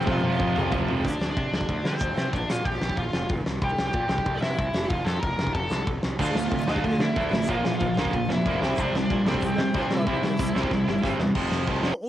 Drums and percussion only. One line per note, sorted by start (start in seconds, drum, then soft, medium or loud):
0.07 kick loud
0.07 high tom medium
0.24 high tom medium
0.39 kick loud
0.39 mid tom medium
0.56 mid tom medium
0.72 kick loud
0.72 floor tom loud
0.88 floor tom loud
1.05 kick loud
1.05 ride medium
1.21 snare loud
1.37 kick loud
1.37 ride medium
1.53 snare loud
1.61 kick loud
1.69 kick loud
1.69 ride medium
1.85 snare loud
2.01 kick loud
2.01 ride medium
2.18 snare loud
2.33 kick loud
2.33 ride medium
2.50 snare loud
2.65 kick loud
2.65 ride medium
2.82 snare loud
2.90 kick medium
2.97 kick medium
2.97 ride medium
3.13 snare loud
3.29 kick loud
3.29 ride medium
3.46 snare loud
3.62 kick loud
3.62 ride medium
3.78 snare loud
3.93 kick loud
3.93 ride medium
4.09 snare loud
4.18 kick medium
4.26 kick loud
4.26 ride medium
4.42 snare loud
4.58 kick loud
4.58 ride medium
4.74 snare loud
4.90 kick loud
4.90 ride medium
5.07 snare loud
5.23 kick loud
5.23 ride medium
5.39 snare loud
5.47 kick medium
5.55 kick loud
5.55 ride medium
5.72 snare loud
5.87 kick loud
5.87 ride medium
6.03 snare loud
6.19 kick loud
6.19 crash loud
6.35 snare loud
6.51 kick loud
6.51 ride medium
6.68 snare loud
6.76 kick medium
6.84 kick medium
6.84 ride medium
7.00 snare loud
7.16 kick loud
7.16 ride medium
7.33 snare loud
7.49 kick loud
7.49 ride medium
7.65 snare loud
7.80 kick loud
7.80 ride medium
7.97 snare loud
8.05 kick medium
8.13 kick medium
8.13 ride medium
8.30 snare loud
8.46 kick loud
8.46 ride medium
8.63 snare loud
8.78 kick loud
8.78 ride medium
8.95 snare loud
9.10 kick loud
9.10 ride medium
9.27 snare loud
9.34 kick medium
9.42 kick medium
9.42 ride medium
9.58 snare loud
9.74 kick loud
9.74 ride medium
9.91 snare loud
10.07 kick loud
10.07 ride medium
10.23 snare loud
10.39 kick loud
10.39 ride medium
10.56 snare loud
10.63 kick loud
10.71 kick medium
10.71 snare medium
10.88 snare medium
11.03 kick loud
11.03 snare medium
11.20 snare medium
11.35 kick loud
11.35 crash loud
11.35 crash medium
11.52 snare loud
11.67 kick loud
11.67 crash medium
11.83 snare loud